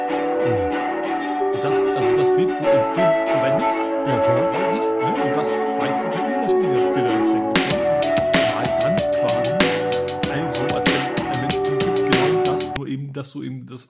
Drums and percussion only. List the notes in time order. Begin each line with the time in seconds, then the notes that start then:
7.56 snare
7.70 kick, closed hi-hat
8.02 closed hi-hat
8.17 kick, closed hi-hat
8.34 snare, closed hi-hat
8.49 closed hi-hat
8.65 kick, closed hi-hat
8.81 closed hi-hat
8.98 kick, closed hi-hat
9.13 closed hi-hat
9.29 closed hi-hat
9.44 closed hi-hat
9.60 snare, closed hi-hat
9.75 closed hi-hat
9.92 closed hi-hat
10.08 closed hi-hat
10.23 kick, closed hi-hat
10.55 closed hi-hat
10.69 kick, closed hi-hat
10.86 snare, closed hi-hat
11.01 closed hi-hat
11.17 kick, closed hi-hat
11.34 closed hi-hat
11.50 kick, closed hi-hat
11.65 closed hi-hat
11.80 kick, closed hi-hat
11.96 closed hi-hat
12.13 snare, closed hi-hat
12.27 closed hi-hat
12.45 closed hi-hat
12.60 closed hi-hat